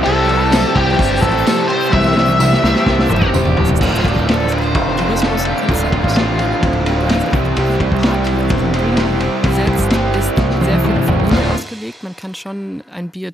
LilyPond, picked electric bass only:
\new Staff \with { instrumentName = "Picked electric bass" } { \clef bass \time 4/4 \key d \minor \tempo 4 = 128 c,4. c,8 g,,8 a,,8 r4 | c,8 c,4 c,16 r16 c,8 g,,8 e,,8 d,,8 | d,,8 d,,16 d,,4~ d,,16 f,,2 | d,,8 d,,16 a,,4~ a,,16 d,,4. c,8 |
c,8 c,16 c,4~ c,16 e,,2 | c,8 c,16 g,,4~ g,,16 c,4. a,,8 | d,,8 r2. r8 | }